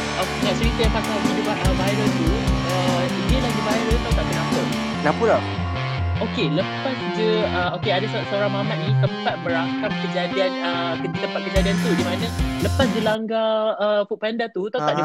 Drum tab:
CC |----------------|----------------|----------------|----------------|
RD |--x-x-x-x-x-x-x-|x-x-x-x-x-x-x-x-|x-x-x-x-x-x-x-x-|----------------|
HH |----------------|----------------|----------------|----------------|
SD |----o-------o---|-o--o-------o---|-o--o-------o---|----------------|
BD |------o-o-------|o-----o-o-------|o-----o-o-------|----------------|

CC |----------------|----------------|----------------|x---------------|
RD |----------------|----------------|----------------|----------------|
HH |----------------|----------------|----------------|--o-o-o-o-o-o-o-|
SD |----------------|----------------|----------------|----o-------o---|
BD |----------------|----------------|----------------|o-------o-------|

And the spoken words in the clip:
okay, nak cerita yang pasal video vi- uh, viral tu, uh, dia lagi viral tahu tak kenapa? kenapa Raf? Okay, lepas je, uh, okay ada se- seorang mamat ni sempat merakam kejadian uh, ke, di tempat kejadian tu di mana lepas dilanggar uh, Food Panda tu, tahu tak dia